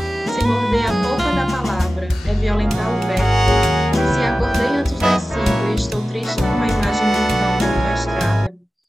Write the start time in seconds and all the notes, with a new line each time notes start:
Already playing: E2 D#3 G3 C#4 E4
0.00 G4
0.26 F#3 G#3 B3 D#4 G#4 A#4, snare
0.40 G#2 G#3 B3 F#4, kick, ride
0.45 B4
0.72 A#4, kick
0.86 F#2 F#3 G#3 B3 D#4 G#4, snare, hi-hat pedal
0.91 G#4
1.02 D#2, snare
1.18 B1 F4, snare
1.33 C#2 B3 C#4 F4, high tom
1.48 snare
1.64 snare
1.79 D#2, snare, hi-hat pedal
2.10 kick, crash
2.24 F#1 F#3 G#3 A#3 F#4, kick
2.48 E5
2.56 A#3 C#4 F4 G#4 A#4 F5
2.71 A#1 A#3 C#4 F#4 G#4 A#4 F#5, kick, hi-hat pedal, ride
3.02 ride
3.16 G#1 A#3 C#4 F#4 G#4 A#4 F#5, kick, snare, ride
3.46 F#3 A#3 C#4 F#4 G#4, kick, ride
3.62 D#2, kick, hi-hat pedal, ride
3.92 G3 B3 C#4 E4 G4 B4 C#5 G5, snare, ride
4.07 C#2 C#3 G3 B3 E4
4.23 B1
4.39 G1 B3 E4 G4 B4 C#5 G5, kick
4.54 E2, kick, snare, hi-hat pedal, ride
4.85 kick, ride
5.00 F#2 F#3 A#3 B3 D#4 E4 G#4 D#5, kick, ride
5.15 E2
5.30 C#2 E3 A#3 C#4 E4 F#4 C#5
5.45 A#2 F#3 A#3 C#4 E4 A#4, kick, hi-hat pedal, ride
5.77 kick, ride
5.92 B2 D3 A3 B3 F#4, ride
6.23 C#4 E4 F#4 A4 E5, snare, ride
6.37 B1 F#3 A3 B3 D4 A4 B4 F#5, kick, hi-hat pedal, ride
6.41 A3 D4 F#4
6.53 A1
6.68 F#1, snare, ride
6.83 D2 A3 D4 F#4 A4 B4 F#5, kick, ride
7.14 snare, ride
7.29 B1, kick, hi-hat pedal, ride
7.59 C#3 E3 G#3 A#3 C#4 E4 F#4 A#4 C#5 G#5, snare, ride
7.75 A#1 C#3 G#3 A#3 E4
8.05 C#3 E3 G#3 E4 A#4 C#5 G#5
8.21 G#1, kick, hi-hat pedal, ride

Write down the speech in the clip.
se morder a polpa da palavra é violentar o verbo, se acordei antes das cinco e estou triste como a imagem de um cão morto à estrada,